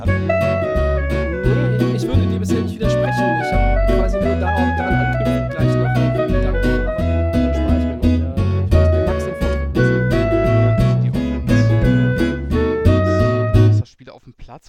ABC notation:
X:1
M:4/4
L:1/16
Q:"Swing" 1/4=173
K:Bmix
V:1 name="Clarinet"
c2 e4 d4 c4 B2- | B6 z8 z2 | =d2 g4 f4 e4 d2 | e2 g4 f4 e4 c2 |
d2 f2 e2 d2 c2 B4 d2 | e12 z4 | z4 d4 c6 z2 | B4 e8- e2 z2 |
z4 c4 B6 z2 | A4 d8- d2 z2 |]
V:2 name="Steel-string acoustic guitar"
[C,E,A,CF]2 z2 [C,E,A,CF] z [A,CF]2 [C,E,A,CF]2 z2 [C,E,A,CF] z3 | [B,,E,A,EF]2 z2 [B,,E,A,EF] z [A,EF]2 [B,,E,A,EF]2 z2 [B,,E,A,EF] z3 | [B,,F,A,=DF]2 z2 [B,,F,A,DF] z [A,DF]2 [B,,F,A,DF]2 z2 [B,,F,A,DF] z3 | [E,B,CG]2 z2 [E,B,CG] z [B,CG]2 [E,B,CG]2 z2 [E,B,CG] z3 |
[B,,F,A,DF]2 z2 [B,,F,A,DF] z [A,DF]2 [B,,F,A,DF]2 z2 [B,,F,A,DF] z3 | [E,B,DG]2 z2 [E,B,DG] z [B,DG]2 [E,B,DG]2 z2 [E,B,DG] z3 | [C,E,A,CF]2 z2 [C,E,A,CF] z [A,CF]2 [C,E,A,CF]2 z2 [C,E,A,CF] z3 | [B,,E,A,EF]2 z2 [B,,E,A,EF] z [A,EF]2 [B,,E,A,EF]2 z2 [B,,E,A,EF] z3 |
[C,G,B,EG]2 z2 [C,G,B,EG] z [B,EG]2 [C,G,B,EG]2 z2 [C,G,B,EG] z3 | [B,,F,A,DF]2 z2 [B,,F,A,DF] z [A,DF]2 [B,,F,A,DF]2 z2 [B,,F,A,DF] z3 |]
V:3 name="Upright bass" clef=bass
F,,8 C,,8 | B,,,8 F,,8 | B,,,8 F,,,8 | E,,8 B,,,8 |
B,,,8 F,,,8 | E,,4 C,,4 D,,4 E,,4 | F,,4 E,,4 D,,4 C,,4 | B,,,4 G,,,4 A,,,4 B,,,4 |
C,,4 A,,,4 B,,,4 C,,4 | D,,4 F,,4 A,,4 G,,4 |]